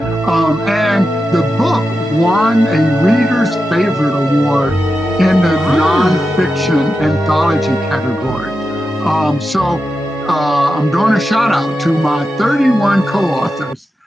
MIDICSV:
0, 0, Header, 1, 10, 480
1, 0, Start_track
1, 0, Key_signature, 4, "minor"
1, 0, Tempo, 774194
1, 7, Time_signature, 12, 3, 24, 8
1, 3847, Tempo, 811908
1, 4807, Tempo, 840336
1, 5287, Tempo, 933126
1, 7207, Tempo, 894188
1, 7920, End_track
2, 0, Start_track
2, 0, Title_t, "Violin section"
2, 0, Program_c, 0, 48
2, 13, Note_on_c, 0, 76, 38
2, 2869, Note_off_c, 0, 76, 0
2, 2889, Note_on_c, 0, 78, 41
2, 4296, Note_off_c, 0, 78, 0
2, 4327, Note_on_c, 0, 76, 36
2, 5046, Note_off_c, 0, 76, 0
2, 5048, Note_on_c, 0, 75, 33
2, 5745, Note_off_c, 0, 75, 0
2, 5758, Note_on_c, 0, 76, 29
2, 6427, Note_off_c, 0, 76, 0
2, 6494, Note_on_c, 0, 76, 31
2, 6716, Note_off_c, 0, 76, 0
2, 6730, Note_on_c, 0, 78, 34
2, 7198, Note_off_c, 0, 78, 0
2, 7217, Note_on_c, 0, 80, 33
2, 7449, Note_off_c, 0, 80, 0
2, 7456, Note_on_c, 0, 81, 35
2, 7920, Note_off_c, 0, 81, 0
2, 7920, End_track
3, 0, Start_track
3, 0, Title_t, "Oboe"
3, 0, Program_c, 1, 68
3, 5, Note_on_c, 1, 76, 41
3, 1267, Note_off_c, 1, 76, 0
3, 1455, Note_on_c, 1, 78, 42
3, 2173, Note_on_c, 1, 76, 46
3, 2183, Note_off_c, 1, 78, 0
3, 2888, Note_off_c, 1, 76, 0
3, 2892, Note_on_c, 1, 75, 41
3, 3612, Note_on_c, 1, 71, 40
3, 3621, Note_off_c, 1, 75, 0
3, 4321, Note_on_c, 1, 70, 37
3, 4330, Note_off_c, 1, 71, 0
3, 5033, Note_off_c, 1, 70, 0
3, 5037, Note_on_c, 1, 75, 33
3, 5577, Note_off_c, 1, 75, 0
3, 5755, Note_on_c, 1, 73, 30
3, 7920, Note_off_c, 1, 73, 0
3, 7920, End_track
4, 0, Start_track
4, 0, Title_t, "Violin section"
4, 0, Program_c, 2, 48
4, 1, Note_on_c, 2, 76, 43
4, 2864, Note_off_c, 2, 76, 0
4, 2894, Note_on_c, 2, 75, 42
4, 4322, Note_off_c, 2, 75, 0
4, 4327, Note_on_c, 2, 73, 38
4, 5045, Note_off_c, 2, 73, 0
4, 5046, Note_on_c, 2, 72, 35
4, 5756, Note_on_c, 2, 73, 31
4, 5757, Note_off_c, 2, 72, 0
4, 7920, Note_off_c, 2, 73, 0
4, 7920, End_track
5, 0, Start_track
5, 0, Title_t, "Viola section"
5, 0, Program_c, 3, 48
5, 13, Note_on_c, 3, 69, 37
5, 2869, Note_off_c, 3, 69, 0
5, 2888, Note_on_c, 3, 69, 43
5, 4296, Note_off_c, 3, 69, 0
5, 4319, Note_on_c, 3, 70, 37
5, 5036, Note_on_c, 3, 68, 33
5, 5042, Note_off_c, 3, 70, 0
5, 7920, Note_off_c, 3, 68, 0
5, 7920, End_track
6, 0, Start_track
6, 0, Title_t, "Harp"
6, 0, Program_c, 4, 46
6, 0, Note_on_c, 4, 61, 31
6, 0, Note_on_c, 4, 73, 29
6, 8, Note_on_c, 4, 45, 38
6, 257, Note_on_c, 4, 52, 30
6, 495, Note_on_c, 4, 69, 34
6, 728, Note_off_c, 4, 73, 0
6, 736, Note_on_c, 4, 73, 30
6, 971, Note_on_c, 4, 76, 34
6, 1208, Note_off_c, 4, 69, 0
6, 1215, Note_on_c, 4, 69, 35
6, 1445, Note_off_c, 4, 45, 0
6, 1452, Note_on_c, 4, 45, 36
6, 1684, Note_off_c, 4, 52, 0
6, 1692, Note_on_c, 4, 52, 32
6, 1926, Note_off_c, 4, 69, 0
6, 1933, Note_on_c, 4, 69, 34
6, 2165, Note_off_c, 4, 73, 0
6, 2173, Note_on_c, 4, 73, 37
6, 2174, Note_off_c, 4, 61, 0
6, 2406, Note_off_c, 4, 76, 0
6, 2413, Note_on_c, 4, 76, 36
6, 2650, Note_off_c, 4, 69, 0
6, 2657, Note_on_c, 4, 69, 37
6, 2892, Note_on_c, 4, 42, 40
6, 2908, Note_off_c, 4, 45, 0
6, 2908, Note_off_c, 4, 52, 0
6, 2908, Note_off_c, 4, 73, 0
6, 2909, Note_off_c, 4, 76, 0
6, 3138, Note_on_c, 4, 54, 33
6, 3366, Note_off_c, 4, 69, 0
6, 3374, Note_on_c, 4, 69, 31
6, 3613, Note_on_c, 4, 75, 31
6, 3847, Note_off_c, 4, 69, 0
6, 3854, Note_on_c, 4, 69, 33
6, 4088, Note_on_c, 4, 57, 34
6, 4325, Note_on_c, 4, 43, 37
6, 4341, Note_off_c, 4, 42, 0
6, 4343, Note_off_c, 4, 75, 0
6, 4344, Note_off_c, 4, 54, 0
6, 4344, Note_off_c, 4, 57, 0
6, 4344, Note_off_c, 4, 69, 0
6, 4571, Note_on_c, 4, 61, 27
6, 4810, Note_on_c, 4, 70, 26
6, 4815, Note_on_c, 4, 76, 28
6, 5045, Note_on_c, 4, 44, 35
6, 5064, Note_off_c, 4, 43, 0
6, 5064, Note_off_c, 4, 70, 0
6, 5065, Note_off_c, 4, 61, 0
6, 5065, Note_off_c, 4, 76, 0
6, 5290, Note_on_c, 4, 60, 25
6, 5517, Note_on_c, 4, 66, 22
6, 5521, Note_on_c, 4, 75, 27
6, 5757, Note_on_c, 4, 49, 29
6, 5777, Note_off_c, 4, 44, 0
6, 5777, Note_off_c, 4, 66, 0
6, 5778, Note_off_c, 4, 60, 0
6, 5779, Note_off_c, 4, 75, 0
6, 6004, Note_on_c, 4, 56, 23
6, 6249, Note_on_c, 4, 64, 24
6, 6493, Note_on_c, 4, 73, 23
6, 6729, Note_off_c, 4, 64, 0
6, 6735, Note_on_c, 4, 64, 23
6, 6973, Note_on_c, 4, 61, 24
6, 7209, Note_off_c, 4, 49, 0
6, 7216, Note_on_c, 4, 49, 24
6, 7448, Note_off_c, 4, 56, 0
6, 7455, Note_on_c, 4, 56, 21
6, 7686, Note_off_c, 4, 64, 0
6, 7693, Note_on_c, 4, 64, 23
6, 7920, Note_off_c, 4, 49, 0
6, 7920, Note_off_c, 4, 56, 0
6, 7920, Note_off_c, 4, 61, 0
6, 7920, Note_off_c, 4, 64, 0
6, 7920, Note_off_c, 4, 73, 0
6, 7920, End_track
7, 0, Start_track
7, 0, Title_t, "French horn section"
7, 0, Program_c, 5, 60
7, 25, Note_on_c, 5, 64, 58
7, 507, Note_off_c, 5, 64, 0
7, 509, Note_on_c, 5, 59, 45
7, 739, Note_off_c, 5, 59, 0
7, 751, Note_on_c, 5, 61, 48
7, 1219, Note_on_c, 5, 63, 55
7, 1224, Note_off_c, 5, 61, 0
7, 1457, Note_on_c, 5, 61, 67
7, 1459, Note_off_c, 5, 63, 0
7, 2629, Note_off_c, 5, 61, 0
7, 2890, Note_on_c, 5, 63, 53
7, 3114, Note_off_c, 5, 63, 0
7, 3126, Note_on_c, 5, 64, 59
7, 3604, Note_off_c, 5, 64, 0
7, 3605, Note_on_c, 5, 66, 56
7, 3836, Note_on_c, 5, 68, 57
7, 3846, Note_off_c, 5, 66, 0
7, 4315, Note_on_c, 5, 67, 62
7, 4316, Note_off_c, 5, 68, 0
7, 4803, Note_off_c, 5, 67, 0
7, 4806, Note_on_c, 5, 63, 47
7, 5040, Note_on_c, 5, 61, 37
7, 5042, Note_off_c, 5, 63, 0
7, 5514, Note_off_c, 5, 61, 0
7, 5514, Note_on_c, 5, 60, 36
7, 5743, Note_on_c, 5, 61, 39
7, 5755, Note_off_c, 5, 60, 0
7, 7898, Note_off_c, 5, 61, 0
7, 7920, End_track
8, 0, Start_track
8, 0, Title_t, "Bassoon"
8, 0, Program_c, 6, 70
8, 0, Note_on_c, 6, 57, 43
8, 1289, Note_off_c, 6, 57, 0
8, 1462, Note_on_c, 6, 57, 47
8, 2154, Note_off_c, 6, 57, 0
8, 2181, Note_on_c, 6, 56, 43
8, 2418, Note_on_c, 6, 54, 42
8, 2427, Note_off_c, 6, 56, 0
8, 2656, Note_on_c, 6, 52, 43
8, 2665, Note_off_c, 6, 54, 0
8, 2892, Note_off_c, 6, 52, 0
8, 2899, Note_on_c, 6, 51, 44
8, 3597, Note_off_c, 6, 51, 0
8, 3614, Note_on_c, 6, 51, 44
8, 5046, Note_on_c, 6, 54, 34
8, 5055, Note_off_c, 6, 51, 0
8, 5591, Note_off_c, 6, 54, 0
8, 5758, Note_on_c, 6, 52, 33
8, 7920, Note_off_c, 6, 52, 0
8, 7920, End_track
9, 0, Start_track
9, 0, Title_t, "Cello section"
9, 0, Program_c, 7, 48
9, 6, Note_on_c, 7, 45, 42
9, 2888, Note_on_c, 7, 42, 43
9, 2891, Note_off_c, 7, 45, 0
9, 4296, Note_off_c, 7, 42, 0
9, 4320, Note_on_c, 7, 43, 42
9, 5028, Note_off_c, 7, 43, 0
9, 5044, Note_on_c, 7, 44, 35
9, 5756, Note_on_c, 7, 49, 33
9, 5757, Note_off_c, 7, 44, 0
9, 7920, Note_off_c, 7, 49, 0
9, 7920, End_track
10, 0, Start_track
10, 0, Title_t, "Double bass section"
10, 0, Program_c, 8, 48
10, 9, Note_on_c, 8, 33, 40
10, 474, Note_off_c, 8, 33, 0
10, 2893, Note_on_c, 8, 30, 46
10, 3346, Note_off_c, 8, 30, 0
10, 4323, Note_on_c, 8, 31, 36
10, 4784, Note_off_c, 8, 31, 0
10, 5044, Note_on_c, 8, 32, 31
10, 5496, Note_off_c, 8, 32, 0
10, 5753, Note_on_c, 8, 37, 30
10, 6224, Note_off_c, 8, 37, 0
10, 7920, End_track
0, 0, End_of_file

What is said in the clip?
Um, and the book won a Reader's Favorite Award in the wow. nonfiction anthology category. Um, so uh, I'm doing a shout out to my 31 co authors.